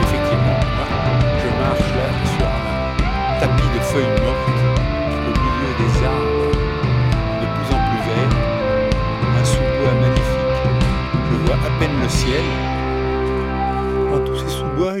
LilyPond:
<<
  \new Staff \with { instrumentName = "Analog synth lead" } { \time 4/4 \key c \major \tempo 4 = 102 d''8 e''8 d''8 e''8 d''4. r8 | e''4 g''8 e''8 d''8 c''8 c''4 | e''8 d''8 c''8 b'8 a'4. r8 | e''4 g''8 e''8 d''8 c''4 c''8~ |
c''2. r4 | g'1 | }
  \new Staff \with { instrumentName = "Overdriven electric guitar" } { \time 4/4 \key c \major <g b d'>4 <g b d'>8 <g b d'>8 <g b d'>4 <g b d'>8 <g b d'>8 | r1 | r1 | r1 |
r1 | r1 | }
  \new Staff \with { instrumentName = "Overdriven electric guitar" } { \time 4/4 \key c \major <g, d g b d'>4 <g, d g b d'>8 <g, d g b d'>8 <g, d g b d'>4 <g, d g b d'>8 <g, d g b d'>8 | <c g c' e'>4 <c g c' e'>8 <c g c' e'>8 <c g c' e'>4 <c g c' e'>8 <c g c' e'>8 | <d a d' f'>4 <d a d' f'>8 <d a d' f'>8 <d a d' f'>4 <d a d' f'>8 <d a d' f'>8 | <a, e a c' e'>4 <a, e a c' e'>8 <a, e a c' e'>8 <a, e a c' e'>4 <a, e a c' e'>8 <a, e a c' e'>8 |
<c g c' e'>4 <c g c' e'>8 <c g c' e'>8 <c g c' e'>4 <c g c' e'>8 <c g c' e'>8 | <c g c' e'>1 | }
  \new Staff \with { instrumentName = "Picked electric bass" } { \clef bass \time 4/4 \key c \major g,,8 g,,8 g,,8 g,,8 g,,8 g,,8 g,,8 b,,8 | c,8 c,8 c,8 c,8 c,8 a,,8 c,8 c,8 | d,8 d,8 d,8 d,8 d,8 d,8 d,8 d,8 | a,,8 a,,8 a,,8 a,,8 a,,8 g,,8 a,,8 d,8 |
c,8 c,8 c,8 c,8 c,8 c,8 c,8 c,8 | c,1 | }
  \new DrumStaff \with { instrumentName = "Drums" } \drummode { \time 4/4 <bd tomfh>8 toml16 tomfh16 bd8 tomfh16 toml16 <bd tomfh>16 tomfh16 tomfh16 tomfh16 <bd sn toml>16 tomfh8 tomfh16 | bd4 bd8. toml16 bd4 bd8 toml8 | bd4 bd8. toml16 bd4 bd8 toml8 | bd4 bd8. toml16 bd4 bd8 toml8 |
bd8 toml8 bd8. toml16 <bd sn>8 tommh16 tommh16 <bd toml>8 tomfh16 tomfh16 | <cymc bd>4 r4 r4 r4 | }
>>